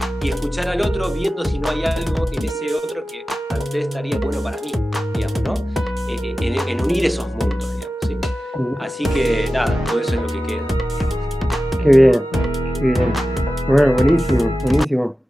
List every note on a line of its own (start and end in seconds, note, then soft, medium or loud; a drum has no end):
0.00 0.20 B1 loud
0.00 0.30 A#4 medium
0.00 clap loud
0.00 closed hi-hat medium
0.21 0.81 E1 loud
0.21 kick medium
0.21 closed hi-hat soft
0.27 closed hi-hat medium
0.32 0.80 B4 medium
0.32 closed hi-hat medium
0.37 closed hi-hat medium
0.42 closed hi-hat medium
0.63 closed hi-hat medium
0.83 1.23 E1 loud
0.83 1.22 A#4 medium
0.83 kick loud
0.83 closed hi-hat medium
1.04 open hi-hat medium
1.24 1.63 G#4 medium
1.24 closed hi-hat medium
1.45 1.84 E1 loud
1.45 kick loud
1.45 closed hi-hat medium
1.65 1.94 B4 medium
1.65 clap loud
1.65 closed hi-hat medium
1.86 2.06 E1 loud
1.86 kick medium
1.86 closed hi-hat medium
1.91 closed hi-hat medium
1.96 2.44 B4 medium
1.96 closed hi-hat medium
2.01 closed hi-hat medium
2.06 2.36 E1 loud
2.06 kick medium
2.06 closed hi-hat medium
2.17 kick loud
2.27 closed hi-hat soft
2.34 2.47 C#2 loud
2.34 kick medium
2.34 closed hi-hat medium
2.41 closed hi-hat medium
2.47 2.86 A#4 loud
2.47 closed hi-hat medium
2.68 open hi-hat medium
2.88 3.27 G#4 medium
2.88 closed hi-hat medium
3.09 closed hi-hat medium
3.30 3.59 A#4 medium
3.30 clap loud
3.30 closed hi-hat medium
3.50 4.09 C#3 loud
3.50 kick medium
3.50 closed hi-hat soft
3.55 closed hi-hat medium
3.60 4.09 B4 medium
3.60 closed hi-hat medium
3.66 closed hi-hat medium
3.71 closed hi-hat medium
3.91 closed hi-hat medium
4.12 4.51 C#2 loud
4.12 4.51 A#4 medium
4.12 kick loud
4.12 closed hi-hat medium
4.22 cross-stick medium
4.32 open hi-hat medium
4.53 4.92 G#4 medium
4.53 closed hi-hat soft
4.58 closed hi-hat medium
4.63 closed hi-hat medium
4.68 closed hi-hat medium
4.73 5.13 G#2 loud
4.73 kick loud
4.73 closed hi-hat medium
4.94 5.23 A#4 medium
4.94 cross-stick medium
4.94 clap loud
4.94 closed hi-hat medium
5.15 5.34 G#2 loud
5.15 kick medium
5.15 closed hi-hat soft
5.22 5.73 A#4 medium
5.22 closed hi-hat medium
5.28 closed hi-hat medium
5.35 5.45 G#2 loud
5.35 kick medium
5.35 closed hi-hat medium
5.45 5.75 C#2 loud
5.45 kick loud
5.56 closed hi-hat medium
5.76 6.36 B1 loud
5.76 6.15 B4 loud
5.76 kick loud
5.76 closed hi-hat medium
5.87 cross-stick medium
5.97 open hi-hat medium
6.18 6.56 A#4 medium
6.18 closed hi-hat medium
6.38 6.77 F#2 loud
6.38 kick medium
6.38 closed hi-hat medium
6.58 6.87 B4 medium
6.58 cross-stick medium
6.58 clap loud
6.58 closed hi-hat medium
6.79 7.38 B1 loud
6.79 kick medium
6.79 closed hi-hat soft
6.84 closed hi-hat medium
6.89 7.37 C#5 medium
6.89 closed hi-hat medium
6.95 closed hi-hat medium
7.00 closed hi-hat medium
7.20 closed hi-hat medium
7.40 7.80 B1 loud
7.40 7.79 B4 medium
7.40 kick loud
7.40 closed hi-hat medium
7.51 cross-stick loud
7.61 open hi-hat medium
7.81 8.20 A#4 medium
7.81 closed hi-hat medium
8.02 8.22 B1 loud
8.02 kick medium
8.02 closed hi-hat medium
8.23 8.52 B4 loud
8.23 kick loud
8.23 snare medium
8.54 9.02 B4 medium
9.03 9.64 D#1 loud
9.03 9.14 F#2 medium
9.03 9.14 A#2 medium
9.03 12.29 D#3 medium
9.03 9.14 D#3 loud
9.03 12.30 D#4 medium
9.03 12.30 F#4 medium
9.03 9.44 A#4 loud
9.03 12.31 D#5 medium
9.03 12.31 F#5 medium
9.03 12.31 A#5 medium
9.03 12.31 D#6 medium
9.03 kick loud
9.03 closed hi-hat medium
9.03 crash loud
9.15 cross-stick loud
9.25 closed hi-hat medium
9.46 9.85 G#4 medium
9.46 closed hi-hat medium
9.67 9.86 D#1 loud
9.67 9.84 F#2 loud
9.67 9.84 A#2 medium
9.67 9.84 D#3 loud
9.67 kick loud
9.67 closed hi-hat medium
9.87 10.16 A#4 medium
9.87 cross-stick medium
9.87 clap loud
9.87 closed hi-hat medium
10.08 10.67 D#2 loud
10.08 kick medium
10.08 closed hi-hat medium
10.18 10.66 B4 medium
10.29 closed hi-hat medium
10.49 closed hi-hat medium
10.69 10.99 D#1 loud
10.69 11.08 A#4 medium
10.69 kick loud
10.69 closed hi-hat medium
10.80 cross-stick loud
10.90 open hi-hat medium
11.00 11.40 C#1 loud
11.00 kick loud
11.11 11.49 G#4 medium
11.11 closed hi-hat medium
11.31 closed hi-hat medium
11.41 11.71 D#1 loud
11.41 kick loud
11.52 11.81 A#4 loud
11.52 cross-stick medium
11.52 clap loud
11.52 closed hi-hat medium
11.72 12.12 A#1 loud
11.72 kick medium
11.72 closed hi-hat medium
11.82 12.31 A#4 medium
11.93 closed hi-hat medium
12.13 closed hi-hat medium
12.32 12.93 E1 loud
12.32 12.43 G#2 medium
12.32 12.43 B2 medium
12.32 14.85 E3 medium
12.32 12.43 E3 loud
12.32 14.85 B3 medium
12.32 14.85 E4 medium
12.32 14.85 G#4 medium
12.32 12.72 A#4 loud
12.32 14.85 E5 medium
12.32 14.85 G#5 medium
12.32 14.85 E6 loud
12.32 kick loud
12.32 closed hi-hat medium
12.44 cross-stick medium
12.54 closed hi-hat medium
12.75 13.14 G#4 medium
12.75 closed hi-hat medium
12.95 13.35 B1 loud
12.95 13.13 G#2 loud
12.95 13.13 B2 medium
12.95 13.13 E3 loud
12.95 kick loud
12.95 closed hi-hat medium
13.16 13.45 A#4 medium
13.16 cross-stick medium
13.16 clap loud
13.16 closed hi-hat medium
13.37 13.96 E1 loud
13.37 kick medium
13.37 closed hi-hat medium
13.47 13.95 B4 medium
13.57 closed hi-hat medium
13.78 closed hi-hat medium
13.98 14.28 E1 loud
13.98 14.37 A#4 medium
13.98 kick loud
13.98 closed hi-hat medium
14.09 cross-stick loud
14.19 open hi-hat medium
14.29 14.69 G#1 loud
14.29 kick loud
14.40 14.78 G#4 medium
14.40 closed hi-hat medium
14.60 closed hi-hat soft
14.67 14.85 E1 loud
14.67 kick loud
14.67 closed hi-hat medium
14.74 closed hi-hat medium
14.80 14.85 B4 medium
14.80 clap loud
14.80 closed hi-hat medium